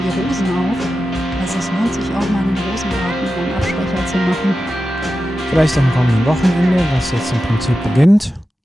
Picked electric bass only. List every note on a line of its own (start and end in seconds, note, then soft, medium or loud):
0.00 1.11 C2 medium
1.49 1.83 G2 medium
1.85 2.87 C2 medium
2.91 4.28 C2 medium
4.32 4.65 G2 medium
4.67 5.69 C2 loud
5.73 7.10 C2 medium
7.15 7.47 G2 medium
7.49 7.81 A#1 medium
7.85 8.05 A1 medium